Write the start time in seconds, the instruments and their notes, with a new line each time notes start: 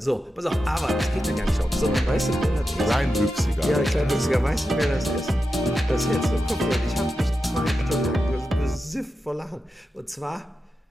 0.52 slap bass D#2, reed electric piano G#3 D#4 F4 G4 C5, clean electric guitar D#4 F4 G#4 C5, violin section D#4 F4, kick, closed hi-hat, shaker
0.65 closed hi-hat, shaker
0.76 muted clean electric guitar stroke, open hi-hat, shaker
0.88 slap bass D#2, reed electric piano G#3 D#4 F4 C5 G5, clean electric guitar D#4 F4 G#4 D#5, closed hi-hat, shaker
1.00 kick, clap, closed hi-hat, shaker
1.13 slap bass A#1, closed hi-hat
1.24 slap bass D#2, reed electric piano G#3 D#4 F4 G4 C5, open hi-hat, shaker
1.37 closed hi-hat, shaker
1.47 slap bass D#2, clean electric guitar D#4 F4 G#4 D5, kick, closed hi-hat, shaker
1.61 muted slap bass stroke, closed hi-hat, shaker
1.71 slap bass A#1, reed electric piano G#3 D#4 F4 G4 C5, muted clean electric guitar stroke, open hi-hat, shaker
1.84 slap bass D#2, reed electric piano G#3 D#4 F4 G4 C5, closed hi-hat, shaker
1.96 kick, clap, closed hi-hat, shaker
2.07 slap bass C3, reed electric piano G#3 D#4 F4 C5 G5, muted clean electric guitar stroke, closed hi-hat
2.19 muted clean electric guitar stroke, open hi-hat, shaker
2.32 slap bass D#2, closed hi-hat, shaker
2.43 slap bass D#2, reed electric piano G#3 G4, clean electric guitar D#4 F4 G#4 C5, violin section F5, kick, closed hi-hat, shaker
2.56 closed hi-hat, shaker
2.67 muted clean electric guitar stroke, open hi-hat, shaker
2.79 slap bass D#2, reed electric piano G#3 D#4 F4 C5 G5, clean electric guitar D#4 F4 G#4 D5, closed hi-hat, shaker
2.91 kick, clap, closed hi-hat, shaker
3.04 slap bass A#1, closed hi-hat
3.14 slap bass D#2, reed electric piano G#3 D#4 F4 G4 C5, open hi-hat, shaker
3.27 closed hi-hat, shaker
3.38 slap bass D#2, clean electric guitar D#4 F4 G#4 A#4, kick, closed hi-hat, shaker
3.51 muted slap bass stroke, closed hi-hat, shaker
3.62 slap bass A#1, reed electric piano G#3 D#4 F4 G4 C5, muted clean electric guitar stroke, open hi-hat, shaker
3.74 slap bass D#2, reed electric piano G#3 D#4 F4 G4 C5, closed hi-hat, shaker
3.86 kick, clap, closed hi-hat, shaker
3.98 slap bass C3, reed electric piano A#3 D#4 F4 G4 D5, muted clean electric guitar stroke, closed hi-hat
4.09 clean electric guitar D#4 G4 A#4 D5, violin section D#4 D5 G5, open hi-hat, shaker
4.22 slap bass D#2, closed hi-hat, shaker
4.33 slap bass D#2, reed electric piano A#3 D#4 F4 G4 D5, kick, closed hi-hat, shaker
4.46 closed hi-hat, shaker
4.57 muted clean electric guitar stroke, open hi-hat, shaker
4.70 slap bass A#1, reed electric piano A#3 D#4 F4 G4 D5, clean electric guitar D#4 G4 A#4 D5, closed hi-hat, shaker
4.81 kick, clap, closed hi-hat, shaker
4.94 slap bass A#1, closed hi-hat
5.05 slap bass D#2, reed electric piano A#3 D#4 F4 G4 D5, open hi-hat, shaker
5.18 closed hi-hat, shaker
5.28 slap bass A#1, clean electric guitar D#4 G4 A#4 D5, kick, closed hi-hat, shaker
5.42 closed hi-hat, shaker
5.53 slap bass A#1, reed electric piano A#3 D#4 F4 G4 D5, muted clean electric guitar stroke, open hi-hat, shaker
5.65 slap bass A#1, reed electric piano A#3 D#4 F4 G4 D5, closed hi-hat, shaker
5.77 kick, clap, closed hi-hat, shaker
5.89 slap bass C3, reed electric piano A#3 D#4 F4 G4 D6, muted clean electric guitar stroke, closed hi-hat
6.00 muted clean electric guitar stroke, open hi-hat, shaker
6.13 slap bass D#2, closed hi-hat, shaker
6.24 slap bass D#2, reed electric piano A#3 D#4 F4 G4 D5, clean electric guitar D#4 G4 A#4 D5, kick, closed hi-hat, shaker
6.37 closed hi-hat, shaker
6.47 muted clean electric guitar stroke, open hi-hat, shaker
6.60 slap bass A#1, reed electric piano A#3 D#4 F4 G4 D5, clean electric guitar D#4 G4 A#4 C5, closed hi-hat, shaker
6.72 kick, clap, closed hi-hat, shaker
6.85 slap bass A#1, closed hi-hat
6.96 slap bass D#2, reed electric piano A#3 D#4 F4 G4 D5, open hi-hat, shaker
7.09 closed hi-hat, shaker
7.19 slap bass A#1, clean electric guitar D#4 G4 A#4 D5, kick, closed hi-hat, shaker
7.33 closed hi-hat, shaker
7.43 slap bass A#1, muted clean electric guitar stroke, open hi-hat, shaker
7.56 slap bass A#1, reed electric piano A#3 D#4 F4 G4 D6, closed hi-hat, shaker
7.67 kick, clap, closed hi-hat, shaker
7.79 slap bass C3, muted clean electric guitar stroke, closed hi-hat
7.90 reed electric piano A#3 D#4 F4 G4 D5, muted clean electric guitar stroke, open hi-hat, shaker
8.04 slap bass D#2, closed hi-hat, shaker
8.14 slap bass D#2, reed electric piano A#3 D#4 F4 D5, clean electric guitar D#4 G4 D5, violin section D#4 D5 G5, kick
8.50 slap bass D#2, reed electric piano A#3 D#4 F4 G4 D5, clean electric guitar D#4 G4 D5, kick